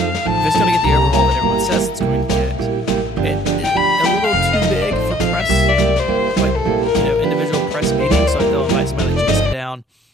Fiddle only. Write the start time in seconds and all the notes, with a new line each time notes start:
Already playing: F5
0.26 A5
0.84 A#5
1.14 A#5
3.64 G5
3.77 B5
4.05 G5
4.24 F5
4.53 D#5
4.82 D5
4.92 C5
5.10 D#5
5.21 F5
5.40 E5
5.69 D5
5.99 C5
6.38 C5
6.55 A4
6.85 A#4
7.24 B4
8.00 C5
8.11 D5
8.27 C5
8.39 A#4
9.16 D5
9.28 D#5
9.45 D5